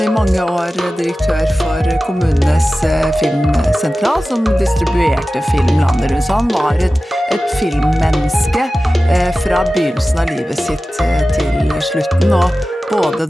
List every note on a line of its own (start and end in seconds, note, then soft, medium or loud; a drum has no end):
0.00 0.78 C#5 loud
0.00 closed hi-hat soft
0.04 0.15 F5 medium
0.04 closed hi-hat soft
0.04 percussion blips medium
0.17 0.22 A#4 loud
0.17 kick loud
0.17 closed hi-hat soft
0.27 0.34 C#2 loud
0.27 0.32 A#4 medium
0.27 closed hi-hat medium
0.27 cabasa medium
0.31 cabasa medium
0.34 0.46 F5 loud
0.34 closed hi-hat medium
0.34 cabasa medium
0.48 percussion blips medium
0.58 0.66 G#4 medium
0.58 closed hi-hat soft
0.61 closed hi-hat soft
0.63 closed hi-hat soft
0.66 closed hi-hat soft
0.68 closed hi-hat medium
0.71 closed hi-hat soft
0.73 closed hi-hat soft
0.76 snare loud
0.76 closed hi-hat soft
0.78 0.83 A#5 medium
0.78 closed hi-hat medium
0.78 percussion blips medium
0.81 percussion blips medium
0.84 percussion blips medium
0.86 0.97 G#4 medium
0.86 percussion blips soft
0.99 1.07 A#4 loud
0.99 closed hi-hat medium
1.04 closed hi-hat medium
1.09 1.19 A#5 medium
1.09 closed hi-hat medium
1.19 1.74 G#1 loud
1.19 1.57 D#5 medium
1.19 closed hi-hat medium
1.29 1.37 A#4 medium
1.29 percussion blips medium
1.40 1.44 C5 medium
1.40 closed hi-hat soft
1.50 kick medium
1.50 closed hi-hat medium
1.60 1.79 F5 medium
1.60 1.65 F5 medium
1.60 snare loud
1.60 percussion blips medium
1.70 1.78 F5 medium
1.81 1.85 A#4 loud
1.81 2.19 F#5 loud
1.81 kick loud
1.91 1.97 F#1 loud
1.91 1.95 A#4 medium
1.91 closed hi-hat medium
2.01 2.09 F5 loud
2.01 closed hi-hat medium
2.01 percussion blips medium
2.21 2.29 A#4 medium
2.21 kick loud
2.21 closed hi-hat soft
2.31 2.64 D#2 medium
2.31 2.39 G#4 loud
2.31 closed hi-hat soft
2.37 closed hi-hat soft
2.42 2.51 C5 loud
2.42 2.84 G#5 loud
2.42 snare loud
2.42 closed hi-hat medium
2.47 closed hi-hat soft
2.52 2.57 G#4 medium
2.62 3.17 D#1 medium
2.62 closed hi-hat medium
2.62 cabasa medium
2.67 closed hi-hat medium
2.72 2.80 A#4 medium
2.72 closed hi-hat medium
2.72 percussion blips medium
2.83 2.87 C#5 medium
2.83 3.23 D#5 loud
2.83 kick medium
2.83 closed hi-hat medium
3.03 3.08 F5 medium
3.03 closed hi-hat soft
3.03 percussion blips medium
3.13 3.21 F5 medium
3.13 closed hi-hat medium
3.23 3.28 A#4 loud
3.23 3.61 F5 loud
3.23 snare loud
3.34 3.38 A#4 medium
3.44 3.52 F5 loud
3.44 kick loud
3.44 percussion blips soft
3.49 percussion blips soft
3.54 3.60 C#2 loud
3.54 closed hi-hat medium
3.54 cabasa medium
3.54 percussion blips soft
3.59 percussion blips soft
3.64 3.71 A#1 loud
3.64 3.72 A#4 medium
3.64 4.02 D#5 medium
3.64 closed hi-hat medium
3.74 3.82 G#4 loud
3.74 percussion blips medium
3.85 3.94 C5 loud
3.85 closed hi-hat soft
3.95 4.00 G#4 medium
3.95 closed hi-hat medium
4.05 snare loud
4.05 closed hi-hat medium
4.15 4.22 D#1 loud
4.15 4.23 A#4 medium
4.15 percussion blips medium
4.25 4.30 C#5 medium
4.25 closed hi-hat medium
4.31 closed hi-hat medium
4.36 closed hi-hat medium
4.46 5.01 A#1 loud
4.46 4.68 C#5 loud
4.46 4.51 F5 medium
4.46 closed hi-hat medium
4.46 percussion blips medium
4.56 4.64 F5 medium
4.66 4.71 A#4 loud
4.66 5.27 A#5 loud
4.66 closed hi-hat soft
4.76 4.81 A#4 medium
4.76 kick medium
4.76 closed hi-hat medium
4.87 4.94 F5 loud
4.87 snare loud
4.87 percussion blips medium
5.07 5.15 A#4 medium
5.07 kick loud
5.17 5.24 G#1 loud
5.17 5.25 G#4 loud
5.17 percussion blips medium
5.22 closed hi-hat medium
5.27 5.37 C5 loud
5.27 5.90 G#5 loud
5.27 closed hi-hat medium
5.27 cabasa medium
5.38 5.42 G#4 medium
5.48 kick loud
5.48 closed hi-hat soft
5.58 5.90 F2 medium
5.58 5.66 A#4 medium
5.58 closed hi-hat medium
5.58 percussion blips medium
5.68 5.73 C#5 medium
5.68 snare loud
5.68 closed hi-hat medium
5.89 6.44 F#1 medium
5.89 5.93 F5 medium
5.89 6.30 F#5 medium
5.89 closed hi-hat soft
5.89 cabasa medium
5.89 percussion blips medium
5.94 closed hi-hat medium
5.99 6.07 F5 medium
5.99 closed hi-hat medium
6.09 6.14 A#4 loud
6.09 kick medium
6.09 closed hi-hat medium
6.19 6.24 A#4 medium
6.29 6.37 F5 loud
6.29 closed hi-hat soft
6.29 percussion blips medium
6.40 closed hi-hat medium
6.50 6.58 A#4 medium
6.50 snare medium
6.53 snare medium
6.57 6.68 G#4 loud
6.57 snare loud
6.57 percussion blips medium
6.70 6.80 C5 loud
6.70 kick loud
6.80 6.87 C#2 loud
6.80 6.85 G#4 medium
6.80 closed hi-hat medium
6.80 cabasa medium
6.91 6.97 C#2 loud
6.96 closed hi-hat medium
7.01 7.09 A#4 medium
7.11 7.16 C#5 medium
7.11 7.53 F5 loud
7.11 closed hi-hat soft
7.11 percussion blips soft
7.32 7.39 A#4 loud
7.32 snare loud
7.32 closed hi-hat medium
7.32 percussion blips medium
7.42 7.51 G#4 loud
7.52 7.58 F#1 loud
7.52 7.57 A#4 medium
7.52 8.33 F#5 loud
7.52 closed hi-hat soft
7.62 7.70 G#4 medium
7.62 closed hi-hat medium
7.72 8.27 G#1 loud
7.72 7.80 F5 loud
7.72 closed hi-hat medium
7.83 percussion blips medium
7.93 8.01 A#4 medium
7.93 closed hi-hat soft
7.96 closed hi-hat soft
8.00 8.11 G#4 loud
8.00 kick medium
8.00 closed hi-hat soft
8.03 closed hi-hat soft
8.06 closed hi-hat soft
8.10 8.23 C5 loud
8.10 snare loud
8.10 closed hi-hat soft
8.10 percussion blips medium
8.34 8.38 G#4 medium
8.34 8.53 G#5 loud
8.34 kick loud
8.40 8.50 F#1 loud
8.40 8.52 A#4 medium
8.40 kick medium
8.40 closed hi-hat soft
8.47 kick medium
8.54 8.59 C5 medium
8.54 8.86 G#5 loud
8.54 closed hi-hat medium
8.54 cabasa medium
8.54 percussion blips medium
8.74 8.79 F5 medium
8.74 kick loud
8.74 closed hi-hat soft
8.85 9.17 D#2 medium
8.85 8.92 F5 medium
8.85 8.96 F#5 loud
8.85 closed hi-hat medium
8.85 percussion blips medium
8.95 8.99 A#4 loud
8.95 9.35 F5 loud
8.95 snare loud
8.95 closed hi-hat medium
9.05 9.10 A#4 medium
9.15 9.70 D#1 medium
9.15 9.23 F5 loud
9.15 closed hi-hat soft
9.15 cabasa medium
9.20 closed hi-hat medium
9.25 closed hi-hat soft
9.36 9.43 A#4 medium
9.36 10.13 D#5 medium
9.36 kick medium
9.36 percussion blips soft
9.41 closed hi-hat medium
9.46 9.54 G#4 loud
9.56 9.66 C5 loud
9.56 closed hi-hat soft
9.56 percussion blips medium
9.66 closed hi-hat soft
9.76 9.81 G#4 medium
9.76 snare loud
9.87 9.94 A#4 medium
9.97 10.02 C#5 medium
9.97 kick loud
9.97 percussion blips medium
10.07 10.13 C#2 loud
10.07 closed hi-hat medium
10.07 cabasa medium
10.17 10.24 A#1 loud
10.17 10.22 F5 medium
10.17 closed hi-hat medium
10.27 10.35 F5 medium
10.27 percussion blips medium
10.38 10.42 A#4 loud
10.38 closed hi-hat soft
10.48 10.53 A#4 medium
10.53 closed hi-hat medium
10.58 10.66 F5 loud
10.58 snare loud
10.58 closed hi-hat medium
10.68 10.75 D#1 loud
10.68 percussion blips medium
10.79 10.86 A#4 medium
10.79 closed hi-hat soft
10.84 closed hi-hat medium
10.89 10.97 G#4 loud
10.99 11.54 A#1 loud
10.99 11.09 C5 loud
10.99 11.21 F5 loud
10.99 closed hi-hat medium
10.99 percussion blips medium
11.19 11.24 G#4 medium
11.19 11.41 D#5 loud
11.19 closed hi-hat soft
11.29 11.37 A#4 medium
11.29 kick medium
11.29 closed hi-hat medium
11.40 11.44 C#5 medium
11.40 11.62 F5 loud
11.40 snare loud
11.40 percussion blips medium
11.60 11.80 D#5 loud
11.60 11.65 F5 medium
11.60 kick loud
11.70 11.77 G#1 loud
11.70 11.78 F5 medium
11.70 percussion blips medium
11.81 11.85 A#4 loud
11.81 12.19 C#5 loud
11.81 closed hi-hat medium
11.81 cabasa medium
11.91 11.95 A#4 medium
12.01 12.09 F5 loud
12.01 closed hi-hat soft
12.11 12.43 F2 medium
12.11 closed hi-hat medium
12.11 percussion blips medium
12.21 12.29 A#4 medium
12.21 12.64 C5 loud
12.21 snare loud
12.21 closed hi-hat medium
12.32 12.39 G#4 loud
12.42 12.62 F#1 medium
12.42 12.51 C5 loud
12.42 closed hi-hat soft
12.42 cabasa medium
12.42 percussion blips medium
12.44 closed hi-hat soft
12.47 closed hi-hat medium
12.52 closed hi-hat soft
12.55 closed hi-hat soft
12.57 closed hi-hat soft
12.60 closed hi-hat soft
12.62 12.67 G#4 medium
12.62 13.19 A#4 medium
12.62 closed hi-hat medium
12.72 12.80 A#4 medium
12.83 12.87 C#5 medium
12.83 closed hi-hat soft
12.83 percussion blips soft
12.88 percussion blips soft
12.93 closed hi-hat medium
12.93 percussion blips soft
12.98 percussion blips soft
13.03 13.08 F5 medium
13.03 snare loud
13.13 13.19 F5 medium
13.13 percussion blips medium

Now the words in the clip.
i mange år direktør for kommunenes eh, filmsentral, som distribuerte film landet rundt. Så han var et, et filmmenneske eh, fra begynnelsen av livet sitt til slutten. Og både